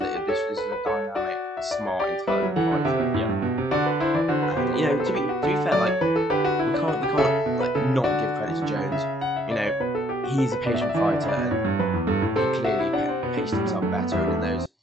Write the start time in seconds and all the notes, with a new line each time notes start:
Already playing: D5
0.00 F#4
0.15 G4
0.28 A4 C#5
0.57 B4
0.72 B4
0.86 A4 C#5
1.15 F#4 D5
1.57 E5
1.71 D5
1.86 C#5
2.00 G4 D5
2.27 G3 B4 E5
2.42 F#3
2.56 E3 A4 F#5
2.71 D3
2.85 C3 G4 E5
3.00 B2
3.14 A2
3.29 G2
3.42 B2
3.58 C3
3.71 D3 F#4 D5
3.86 B4
4.00 E4 C5
4.14 E3 D5
4.28 D3 F#4 C5
4.43 B4
4.50 C5
4.57 B2 G4 B4
4.66 C5
4.73 B4
4.82 C5
4.90 B4
4.98 A4 C5
5.06 B4
5.15 G4
5.29 F#4
5.43 D3 F#4 A4
5.72 F#3 D5
5.86 C#5
6.01 E3 B4
6.16 A4
6.30 D3 G4 B4
6.45 F#4
6.59 E4
6.74 D4
6.88 F#4
7.03 G4
7.18 C#3 A4 E5
7.46 B2
7.60 B4
7.75 C#3 A4
8.04 D3 F#4 D5
8.48 E3
8.62 D3
8.76 C#3
8.92 C#3 E5
9.21 F#5
9.36 E5
9.51 D5
9.66 C#5
9.80 B2 B4
9.95 A4
10.09 G4
10.24 F#4
10.38 A4
10.52 B4
10.66 B2 D5
10.74 E5
10.81 D5
10.89 E5
10.94 E3 D5
11.05 D3 E5
11.13 D5
11.21 C#3 E5
11.28 D5
11.37 B2
11.51 A2 C#5
11.65 G2
11.79 F#2 B4
11.93 E2
12.07 G2 A4
12.22 A2
12.36 C3 A4 C5
12.64 F#4 E5
12.79 E4
12.93 D4 F#5
13.08 C4
13.23 B2 B3
13.37 A3
13.52 A2 G3
13.67 F#3
13.82 F#2 A3
13.97 B3
14.12 E2 G3 E5
14.27 A3
14.43 B3
14.57 C4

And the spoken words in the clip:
that this this is a dynamic, smart, intelligent fighter. Yep. And you know, to be to be fair, like we can't we can't like not give credit to Jones. You know, he's a patient fighter, and he clearly pa- paced himself better. And in those